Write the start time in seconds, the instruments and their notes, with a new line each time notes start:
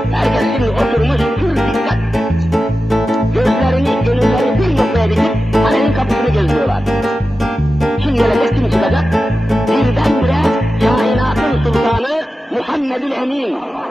0.04 fingered electric bass A1
0.22 nylon-string guitar A3 C#4 E4 A4
0.40 nylon-string guitar A3 C#4 E4 A4
0.58 fingered electric bass G1
0.78 nylon-string guitar A#3 D4 G4 A#4
0.97 fingered electric bass D2
1.18 nylon-string guitar A#3 D4 G4 A#4
1.36 fingered electric bass G1
1.56 nylon-string guitar A#3 D4 G4 A#4
1.74 nylon-string guitar A#3 D4 G4 A#4
1.90 fingered electric bass A1
2.13 nylon-string guitar A3 C#4 E4 A4
2.30 fingered electric bass E2
2.52 nylon-string guitar A3 C#4 E4 A4
2.69 fingered electric bass A1
2.90 nylon-string guitar A3 C#4 E4 A4
3.07 nylon-string guitar A3 C#4 E4 A4
3.23 fingered electric bass A1
3.45 nylon-string guitar A3 C#4 E4 A4
3.62 fingered electric bass E2
3.85 nylon-string guitar A3 C#4 E4 A4
4.01 fingered electric bass A1
4.21 nylon-string guitar A3 C#4 E4 A4
4.38 nylon-string guitar A3 C#4 E4 A4
4.55 fingered electric bass A1
4.77 nylon-string guitar A3 C#4 E4 A4
4.95 fingered electric bass E2
5.16 nylon-string guitar A3 C#4 E4 A4
5.34 fingered electric bass A1
5.53 nylon-string guitar A3 C#4 E4 A4
5.71 nylon-string guitar A3 C#4 E4 A4
5.88 fingered electric bass G1
6.09 nylon-string guitar A#3 D4 G4 A#4
6.28 fingered electric bass D2
6.48 nylon-string guitar A#3 D4 G4 A#4
6.66 fingered electric bass G1
6.86 nylon-string guitar A#3 D4 G4 A#4
7.02 nylon-string guitar A#3 D4 G4 A#4
7.20 fingered electric bass G1
7.40 nylon-string guitar A#3 D4 G4 A#4
7.58 fingered electric bass D2
7.80 nylon-string guitar A#3 D4 G4 A#4
7.98 fingered electric bass G1
8.17 nylon-string guitar A#3 D4 G4 A#4
8.33 nylon-string guitar A#3 D4 G4 A#4
8.51 fingered electric bass A1
8.72 nylon-string guitar A3 C#4 E4 A4
8.90 fingered electric bass E2
9.12 nylon-string guitar A3 C#4 E4 A4
9.30 fingered electric bass A1
9.49 nylon-string guitar A3 C#4 E4 A4
9.67 nylon-string guitar A3 C#4 E4 A4
9.82 fingered electric bass A1
10.04 nylon-string guitar A3 C#4 E4 A4
10.22 fingered electric bass E2
10.43 nylon-string guitar A3 C#4 E4 A4
10.61 fingered electric bass A1
10.81 nylon-string guitar A3 C#4 E4 A4
10.97 nylon-string guitar A3 C#4 E4 A4
11.14 fingered electric bass G1
11.36 nylon-string guitar A#3 D4 G4 A#4
11.52 fingered electric bass D2
11.73 nylon-string guitar A#3 D4 G4 A#4
11.92 fingered electric bass G1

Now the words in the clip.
Herkes şimdi oturmuş, pür dikkat. Gözlerini, gönüllerini bir noktaya dikip, haremin kapısını gözlüyorlar. Kim gelecek, kim çıkacak? Birdenbire kainatın sultanı Muhammedül Emin